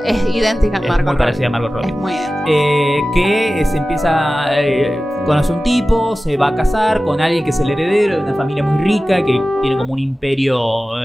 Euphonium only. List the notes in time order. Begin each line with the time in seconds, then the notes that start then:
Already playing: D4
1.24 D4
2.96 D4
4.66 D4
6.64 D4
7.18 D4
7.65 D4
7.85 D4
8.36 D4
8.86 D4
9.33 D4
9.54 D4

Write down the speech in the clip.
Es idéntica a Margot Es muy parecida a Margot Robbie. Es muy eh, que se empieza, eh, conoce un tipo, se va a casar con alguien que es el heredero de una familia muy rica, que tiene como un imperio,